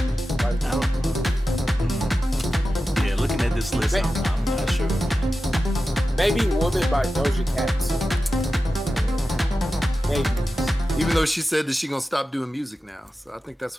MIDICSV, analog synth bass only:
0, 0, Header, 1, 2, 480
1, 0, Start_track
1, 0, Tempo, 428571
1, 1403, Time_signature, 4, 2, 24, 8
1, 12612, End_track
2, 0, Start_track
2, 0, Title_t, "Analog synth bass"
2, 0, Program_c, 0, 38
2, 90, Note_on_c, 0, 28, 81
2, 175, Note_off_c, 0, 28, 0
2, 330, Note_on_c, 0, 28, 85
2, 415, Note_off_c, 0, 28, 0
2, 683, Note_on_c, 0, 28, 95
2, 778, Note_off_c, 0, 28, 0
2, 810, Note_on_c, 0, 28, 83
2, 895, Note_off_c, 0, 28, 0
2, 1050, Note_on_c, 0, 28, 78
2, 1135, Note_off_c, 0, 28, 0
2, 1164, Note_on_c, 0, 28, 96
2, 1259, Note_off_c, 0, 28, 0
2, 1290, Note_on_c, 0, 28, 81
2, 1375, Note_off_c, 0, 28, 0
2, 1644, Note_on_c, 0, 28, 96
2, 1739, Note_off_c, 0, 28, 0
2, 1770, Note_on_c, 0, 28, 81
2, 1855, Note_off_c, 0, 28, 0
2, 2010, Note_on_c, 0, 28, 80
2, 2095, Note_off_c, 0, 28, 0
2, 2250, Note_on_c, 0, 28, 83
2, 2336, Note_off_c, 0, 28, 0
2, 2604, Note_on_c, 0, 28, 96
2, 2699, Note_off_c, 0, 28, 0
2, 2730, Note_on_c, 0, 28, 82
2, 2816, Note_off_c, 0, 28, 0
2, 2970, Note_on_c, 0, 31, 81
2, 3055, Note_off_c, 0, 31, 0
2, 3084, Note_on_c, 0, 31, 91
2, 3179, Note_off_c, 0, 31, 0
2, 3210, Note_on_c, 0, 31, 84
2, 3295, Note_off_c, 0, 31, 0
2, 3563, Note_on_c, 0, 28, 95
2, 3658, Note_off_c, 0, 28, 0
2, 3691, Note_on_c, 0, 28, 79
2, 3776, Note_off_c, 0, 28, 0
2, 3931, Note_on_c, 0, 28, 81
2, 4016, Note_off_c, 0, 28, 0
2, 4170, Note_on_c, 0, 28, 86
2, 4255, Note_off_c, 0, 28, 0
2, 4523, Note_on_c, 0, 28, 93
2, 4619, Note_off_c, 0, 28, 0
2, 4650, Note_on_c, 0, 28, 83
2, 4735, Note_off_c, 0, 28, 0
2, 4890, Note_on_c, 0, 28, 79
2, 4975, Note_off_c, 0, 28, 0
2, 5003, Note_on_c, 0, 28, 95
2, 5098, Note_off_c, 0, 28, 0
2, 5130, Note_on_c, 0, 28, 82
2, 5215, Note_off_c, 0, 28, 0
2, 5484, Note_on_c, 0, 28, 98
2, 5579, Note_off_c, 0, 28, 0
2, 5610, Note_on_c, 0, 28, 81
2, 5695, Note_off_c, 0, 28, 0
2, 5850, Note_on_c, 0, 28, 81
2, 5935, Note_off_c, 0, 28, 0
2, 6090, Note_on_c, 0, 28, 84
2, 6175, Note_off_c, 0, 28, 0
2, 6444, Note_on_c, 0, 28, 97
2, 6539, Note_off_c, 0, 28, 0
2, 6571, Note_on_c, 0, 28, 81
2, 6656, Note_off_c, 0, 28, 0
2, 6811, Note_on_c, 0, 28, 79
2, 6896, Note_off_c, 0, 28, 0
2, 6925, Note_on_c, 0, 28, 96
2, 7019, Note_off_c, 0, 28, 0
2, 7051, Note_on_c, 0, 28, 81
2, 7136, Note_off_c, 0, 28, 0
2, 7404, Note_on_c, 0, 28, 95
2, 7499, Note_off_c, 0, 28, 0
2, 7531, Note_on_c, 0, 28, 80
2, 7616, Note_off_c, 0, 28, 0
2, 7771, Note_on_c, 0, 28, 77
2, 7856, Note_off_c, 0, 28, 0
2, 8010, Note_on_c, 0, 28, 84
2, 8096, Note_off_c, 0, 28, 0
2, 8364, Note_on_c, 0, 28, 95
2, 8459, Note_off_c, 0, 28, 0
2, 8491, Note_on_c, 0, 28, 84
2, 8576, Note_off_c, 0, 28, 0
2, 8731, Note_on_c, 0, 28, 76
2, 8816, Note_off_c, 0, 28, 0
2, 8844, Note_on_c, 0, 28, 97
2, 8939, Note_off_c, 0, 28, 0
2, 8970, Note_on_c, 0, 28, 83
2, 9056, Note_off_c, 0, 28, 0
2, 9324, Note_on_c, 0, 28, 98
2, 9419, Note_off_c, 0, 28, 0
2, 9450, Note_on_c, 0, 28, 81
2, 9536, Note_off_c, 0, 28, 0
2, 9690, Note_on_c, 0, 28, 80
2, 9776, Note_off_c, 0, 28, 0
2, 9931, Note_on_c, 0, 28, 86
2, 10016, Note_off_c, 0, 28, 0
2, 10283, Note_on_c, 0, 28, 96
2, 10378, Note_off_c, 0, 28, 0
2, 10410, Note_on_c, 0, 28, 84
2, 10496, Note_off_c, 0, 28, 0
2, 10650, Note_on_c, 0, 31, 80
2, 10735, Note_off_c, 0, 31, 0
2, 10763, Note_on_c, 0, 31, 94
2, 10858, Note_off_c, 0, 31, 0
2, 10890, Note_on_c, 0, 31, 80
2, 10975, Note_off_c, 0, 31, 0
2, 11243, Note_on_c, 0, 28, 94
2, 11339, Note_off_c, 0, 28, 0
2, 11369, Note_on_c, 0, 28, 82
2, 11455, Note_off_c, 0, 28, 0
2, 11610, Note_on_c, 0, 28, 79
2, 11695, Note_off_c, 0, 28, 0
2, 11849, Note_on_c, 0, 28, 84
2, 11935, Note_off_c, 0, 28, 0
2, 12203, Note_on_c, 0, 28, 96
2, 12299, Note_off_c, 0, 28, 0
2, 12330, Note_on_c, 0, 28, 85
2, 12415, Note_off_c, 0, 28, 0
2, 12570, Note_on_c, 0, 28, 78
2, 12612, Note_off_c, 0, 28, 0
2, 12612, End_track
0, 0, End_of_file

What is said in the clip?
Body- I don't. Mm, mm. yeah, looking at this list, Ma- I'm, I'm not sure, man. Maybe "Woman" by Doja Cat too. Uh, maybe. Let me see. Even though she said that she gonna stop doing music now, so I think that's